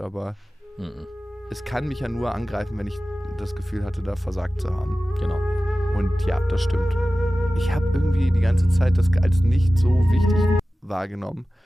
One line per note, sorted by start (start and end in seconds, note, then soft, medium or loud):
0.57 10.60 A#1 medium
0.57 10.60 F2 medium
0.57 2.86 G#4 medium
2.87 3.95 G#4 medium
4.55 4.61 G#4 medium
4.60 5.12 F#4 medium
5.11 6.24 G#4 loud
6.23 8.50 A#4 medium
9.65 10.60 G#3 medium
9.65 10.60 A#5 medium
10.23 10.60 G#4 loud